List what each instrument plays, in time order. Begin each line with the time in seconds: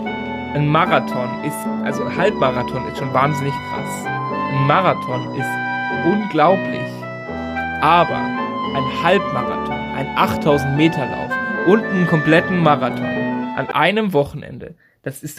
Already playing: violin A5
0.03 double bass E1, upright piano E1 E2 C#3 G3 A3 E4, bandoneon F#5
0.83 double bass A1, upright piano A1 A2 D3 G3 A3, bandoneon G5, violin B5
0.88 upright piano G4
1.11 bandoneon E5
1.38 violin A5
1.65 upright piano A1 A2 D3 G3 A3 G4, double bass A1
1.85 bandoneon E5
1.91 double bass G1, upright piano G1 G2 D3 G3 B3 F#4, bandoneon D5, violin B5
2.15 upright piano D2 D3 G3 B3, double bass D2, bandoneon B4
2.19 upright piano F#4
2.44 bandoneon B4
2.71 bandoneon E5
2.95 double bass G1, upright piano G1 G2 E3 G3 B3 G4, violin B5
3.24 bandoneon F#5
3.76 upright piano G1 G2 E3 G3 B3 G4, double bass G1
4.03 upright piano C2 C3 D3 G3 C4 G4, double bass C2, bandoneon G5, violin C6
4.28 upright piano G1 G2 D3 G3 C4 G4, double bass G1
4.33 bandoneon A5
5.09 double bass B1, upright piano B1 B2 D#3 F#3 B3, violin B5, bandoneon B5
5.13 upright piano D#4
5.39 bandoneon G5
5.90 upright piano F#1 F#2 D#3 F#3 B3 F#4, double bass F#1
6.20 bandoneon F#5
6.44 double bass B1, upright piano B1 B2 D#3 F#3 B3, bandoneon D#5
6.48 upright piano F#4
6.74 bandoneon D#5
7.02 bandoneon E5
7.27 double bass E2, upright piano E2 E3 G3 B3 G4, violin G5
7.55 bandoneon G5
7.82 violin B5
8.08 double bass B1, upright piano B1 B2 E3 G3 B3 G4
8.34 double bass A1, upright piano A1 A2 E3 B3 C4 A4, bandoneon A5, violin C6
8.62 double bass E1, upright piano E1 E2 E3 B3 C4 A4, bandoneon B5
9.15 double bass C2, bandoneon D5
9.23 upright piano B1
9.30 upright piano C2
9.37 upright piano C#2
9.41 double bass D2, upright piano D2 D3 F#3 C4 D4 A4, violin A5
9.70 bandoneon F#5
10.22 double bass A1, upright piano A1 A2 F#3 C4 D4 A4
10.49 double bass E2, upright piano E2 E3 B3 D4 G4, violin F#5, bandoneon G5
10.74 double bass B1, upright piano B1 B2 E3 B3 D4 G4, bandoneon A5
11.29 double bass G1, bandoneon C5
11.36 upright piano F#1
11.43 upright piano G1
11.49 upright piano G#1
11.54 double bass A1, upright piano A1 A2 E3 A3 C4 A4, violin E5
11.82 bandoneon D5
12.34 double bass E1, upright piano E1 E2 E3 A3 C4 A4
12.60 double bass B1, upright piano B1 B2 E3 G3 B3 G4, bandoneon E5, violin G5
12.88 double bass B1, upright piano B1 B2 E3 G3 B3 G4, bandoneon F#5
13.02 bandoneon D#5
13.15 double bass B1, upright piano B1 B2 D#3 A3 B3 F#4, violin A5
13.30 bandoneon B4
13.42 bandoneon E5
13.68 double bass E2, bandoneon B4 E5 G5